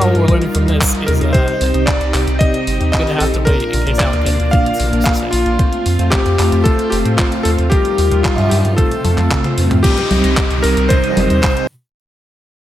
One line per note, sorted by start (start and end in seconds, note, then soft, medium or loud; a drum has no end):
0.00 0.13 G2 medium
0.00 1.32 G3 medium
0.00 0.25 G3 medium
0.00 3.43 D#4 medium
0.00 0.25 D#4 medium
0.00 1.30 F4 medium
0.00 0.25 F4 medium
0.00 0.77 A#4 medium
0.00 0.25 A#4 medium
0.00 closed hi-hat medium
0.15 0.26 G2 medium
0.15 closed hi-hat soft
0.28 0.65 G3 loud
0.28 0.65 D#4 medium
0.28 0.65 F4 medium
0.28 0.65 A#4 loud
0.28 kick loud
0.28 closed hi-hat medium
0.42 closed hi-hat soft
0.55 0.66 D#2 medium
0.55 closed hi-hat medium
0.68 0.79 D#2 medium
0.68 1.05 G3 medium
0.68 1.05 D#4 medium
0.68 1.05 F4 medium
0.68 1.05 A#4 loud
0.68 closed hi-hat soft
0.81 kick loud
0.81 clap loud
0.81 closed hi-hat medium
0.95 closed hi-hat soft
1.06 1.19 D#2 medium
1.06 1.31 C3 medium
1.06 1.31 G3 medium
1.06 1.31 D#4 medium
1.06 1.31 F4 medium
1.06 1.13 A#4 medium
1.06 1.31 A#4 medium
1.06 closed hi-hat medium
1.21 1.32 D#2 medium
1.21 closed hi-hat soft
1.33 1.71 C3 medium
1.33 1.71 C4 medium
1.33 3.45 C4 medium
1.33 1.71 D#4 medium
1.33 1.71 G4 medium
1.33 3.45 G4 medium
1.33 1.88 C5 loud
1.33 1.71 D#5 loud
1.33 kick loud
1.33 closed hi-hat medium
1.48 closed hi-hat soft
1.61 1.72 C2 medium
1.61 open hi-hat loud
1.74 1.85 C2 medium
1.74 1.91 C3 medium
1.74 1.91 C4 medium
1.74 1.92 D#4 medium
1.74 1.91 G4 medium
1.74 1.91 D#5 loud
1.74 closed hi-hat soft
1.86 2.36 D5 medium
1.86 kick loud
1.86 clap loud
1.86 closed hi-hat medium
2.01 2.12 C2 medium
2.01 closed hi-hat soft
2.14 2.25 C2 loud
2.14 2.37 C3 medium
2.14 2.37 C4 medium
2.14 2.37 D#4 medium
2.14 2.37 G4 medium
2.14 2.37 D#5 medium
2.14 clap medium
2.14 open hi-hat loud
2.27 2.38 C2 medium
2.27 closed hi-hat soft
2.39 2.77 C3 medium
2.39 2.77 C4 medium
2.39 2.77 D#4 medium
2.39 2.77 G4 medium
2.39 2.89 D#5 loud
2.39 2.77 D#5 loud
2.39 kick loud
2.39 closed hi-hat medium
2.54 closed hi-hat soft
2.67 2.78 G1 medium
2.67 open hi-hat loud
2.80 2.92 D#2 medium
2.80 3.17 C3 medium
2.80 3.17 C4 medium
2.80 3.17 D#4 medium
2.80 3.17 G4 medium
2.80 3.17 D#5 loud
2.80 closed hi-hat soft
2.92 3.20 D#5 loud
2.92 kick loud
2.92 clap loud
2.92 closed hi-hat medium
3.07 closed hi-hat soft
3.18 3.31 A#1 medium
3.18 3.44 C4 medium
3.18 3.44 D#4 medium
3.18 3.44 G4 medium
3.18 3.25 A4 medium
3.18 3.44 D#5 loud
3.18 open hi-hat loud
3.34 3.45 A#1 medium
3.34 closed hi-hat soft
3.45 3.83 A#2 medium
3.45 3.83 A#3 medium
3.45 5.57 A#3 medium
3.45 3.83 D4 medium
3.45 5.57 D4 medium
3.45 3.83 F4 medium
3.45 9.80 F4 medium
3.45 4.01 A#4 loud
3.45 3.83 D5 loud
3.45 kick loud
3.45 closed hi-hat medium
3.60 closed hi-hat soft
3.73 3.84 A#1 medium
3.73 open hi-hat loud
3.87 3.98 A#1 medium
3.87 4.04 A#2 medium
3.87 4.04 A#3 medium
3.87 4.04 D4 medium
3.87 4.04 F4 medium
3.87 4.04 D5 loud
3.87 closed hi-hat soft
3.98 4.48 D5 loud
3.98 kick loud
3.98 clap loud
3.98 closed hi-hat medium
4.13 4.24 D2 medium
4.13 closed hi-hat soft
4.26 4.38 D2 medium
4.26 4.50 A#2 medium
4.26 4.50 A#3 medium
4.26 4.50 D4 medium
4.26 4.50 F4 medium
4.26 4.50 D5 medium
4.26 open hi-hat loud
4.40 4.51 D2 medium
4.40 closed hi-hat soft
4.51 4.90 A#2 medium
4.51 4.90 A#3 medium
4.51 4.90 D4 medium
4.51 4.90 F4 medium
4.51 4.90 D5 loud
4.51 5.03 F5 loud
4.51 kick loud
4.51 closed hi-hat medium
4.66 closed hi-hat soft
4.80 4.91 A#1 medium
4.80 open hi-hat loud
4.93 5.04 A#1 medium
4.93 5.29 A#2 medium
4.93 5.29 A#3 medium
4.93 5.29 D4 medium
4.93 5.29 F4 medium
4.93 5.29 D5 loud
4.93 closed hi-hat soft
5.04 5.10 F5 loud
5.04 kick loud
5.04 clap loud
5.04 closed hi-hat medium
5.20 closed hi-hat soft
5.31 5.44 A#1 medium
5.31 5.56 A#3 medium
5.31 5.56 D4 medium
5.31 6.07 F4 loud
5.31 5.56 F4 medium
5.31 5.56 D5 loud
5.31 open hi-hat loud
5.46 5.57 A#1 medium
5.46 closed hi-hat soft
5.59 5.96 A3 medium
5.59 7.70 A3 medium
5.59 5.96 C4 medium
5.59 7.70 C4 medium
5.59 5.96 F4 medium
5.59 5.96 C5 loud
5.59 kick loud
5.59 closed hi-hat medium
5.73 closed hi-hat soft
5.86 5.97 F2 medium
5.86 open hi-hat loud
5.99 6.10 F2 medium
5.99 6.16 A3 medium
5.99 6.16 C4 medium
5.99 6.16 F4 medium
5.99 6.16 C5 loud
5.99 closed hi-hat soft
6.10 6.61 G4 medium
6.10 kick loud
6.10 clap loud
6.10 closed hi-hat medium
6.25 6.37 F2 medium
6.25 closed hi-hat soft
6.39 6.50 F2 loud
6.39 6.62 A3 medium
6.39 6.62 C4 medium
6.39 6.62 F4 medium
6.39 6.62 C5 medium
6.39 clap medium
6.39 open hi-hat loud
6.52 6.63 F2 medium
6.52 closed hi-hat soft
6.64 7.02 A3 medium
6.64 7.02 C4 medium
6.64 7.02 F4 medium
6.64 6.92 A4 medium
6.64 7.02 C5 loud
6.64 kick loud
6.64 closed hi-hat medium
6.79 closed hi-hat soft
6.90 7.03 F1 loud
6.90 6.96 G4 medium
6.90 open hi-hat loud
7.05 7.16 A2 medium
7.05 7.42 A3 medium
7.05 7.42 C4 medium
7.05 7.42 F4 medium
7.05 7.42 C5 loud
7.05 closed hi-hat soft
7.17 7.23 F4 medium
7.17 kick loud
7.17 clap loud
7.17 closed hi-hat medium
7.32 closed hi-hat soft
7.43 7.56 D#2 medium
7.43 7.68 A3 medium
7.43 7.68 C4 medium
7.43 7.68 F4 medium
7.43 7.49 A4 medium
7.43 7.68 C5 loud
7.43 open hi-hat loud
7.58 7.69 D#2 medium
7.58 closed hi-hat soft
7.70 8.08 G3 medium
7.70 8.77 G3 medium
7.70 8.08 D#4 medium
7.70 8.77 D#4 medium
7.70 8.08 F4 medium
7.70 8.25 G4 medium
7.70 8.08 A#4 loud
7.70 kick loud
7.70 closed hi-hat medium
7.85 closed hi-hat soft
7.98 8.09 D#2 medium
7.98 open hi-hat loud
8.11 8.23 D#2 medium
8.11 8.29 G3 medium
8.11 8.29 D#4 medium
8.11 8.29 F4 medium
8.11 8.29 A#4 loud
8.11 closed hi-hat soft
8.23 8.49 F4 medium
8.23 kick loud
8.23 clap loud
8.23 closed hi-hat medium
8.38 8.49 G2 medium
8.38 closed hi-hat soft
8.50 8.62 G2 loud
8.50 8.75 G3 medium
8.50 8.75 D#4 medium
8.50 8.75 F4 medium
8.50 8.56 G4 medium
8.50 8.75 A#4 medium
8.50 open hi-hat loud
8.64 8.76 G2 medium
8.64 closed hi-hat soft
8.76 9.02 A3 medium
8.76 9.83 A3 medium
8.76 9.02 C4 medium
8.76 9.83 C4 medium
8.76 9.02 F4 medium
8.76 9.53 A4 medium
8.76 9.02 C5 loud
8.76 kick loud
8.76 closed hi-hat medium
8.91 closed hi-hat soft
9.04 9.15 F2 medium
9.04 9.41 A3 medium
9.04 9.41 C4 medium
9.04 9.41 F4 medium
9.04 9.41 A4 loud
9.04 open hi-hat loud
9.04 high tom medium
9.18 9.29 F2 medium
9.18 clap soft
9.18 closed hi-hat soft
9.18 high tom medium
9.31 kick loud
9.31 clap loud
9.31 closed hi-hat medium
9.31 mid tom medium
9.44 9.54 A3 loud
9.44 9.54 C4 medium
9.44 9.54 F4 medium
9.44 9.54 C5 loud
9.44 closed hi-hat soft
9.44 mid tom medium
9.57 9.69 F2 medium
9.57 9.81 A3 medium
9.57 9.81 C4 medium
9.57 9.81 F4 medium
9.57 9.81 C5 medium
9.57 open hi-hat loud
9.71 9.82 F2 medium
9.71 closed hi-hat soft
9.71 mid tom medium
9.83 10.21 C3 medium
9.83 11.67 G3 medium
9.83 10.21 C4 medium
9.83 11.67 C4 medium
9.83 10.21 D#4 medium
9.83 11.67 D#4 medium
9.83 10.65 G4 medium
9.83 10.21 G4 medium
9.83 10.21 D#5 loud
9.83 kick loud
9.83 closed hi-hat loud
9.83 crash loud
9.83 downlifter medium
9.97 closed hi-hat soft
10.11 10.22 C2 medium
10.11 open hi-hat loud
10.11 high conga medium
10.24 10.35 C2 medium
10.24 10.41 C3 medium
10.24 10.41 C4 medium
10.24 10.41 D#4 medium
10.24 10.41 G4 medium
10.24 10.41 D#5 loud
10.24 closed hi-hat soft
10.37 kick loud
10.37 clap loud
10.37 closed hi-hat loud
10.51 10.62 C2 medium
10.51 closed hi-hat soft
10.62 10.75 C2 loud
10.62 10.87 C3 medium
10.62 10.87 C4 medium
10.62 10.87 D#4 medium
10.62 10.87 G4 medium
10.62 10.90 A#4 loud
10.62 10.87 D#5 medium
10.62 open hi-hat loud
10.77 10.88 C2 medium
10.77 closed hi-hat soft
10.89 11.27 C3 medium
10.89 11.27 C4 medium
10.89 11.27 D#4 medium
10.89 11.27 G4 medium
10.89 11.40 C5 loud
10.89 11.27 D#5 loud
10.89 kick loud
10.89 closed hi-hat loud
11.04 closed hi-hat soft
11.17 11.28 G1 loud
11.17 open hi-hat loud
11.17 high conga medium
11.30 11.41 D#2 medium
11.30 11.67 C3 medium
11.30 11.67 C4 medium
11.30 11.67 D#4 medium
11.30 11.67 G4 medium
11.30 11.67 D#5 loud
11.30 closed hi-hat soft
11.42 11.67 C5 loud
11.42 kick loud
11.42 clap loud
11.42 closed hi-hat loud
11.57 closed hi-hat soft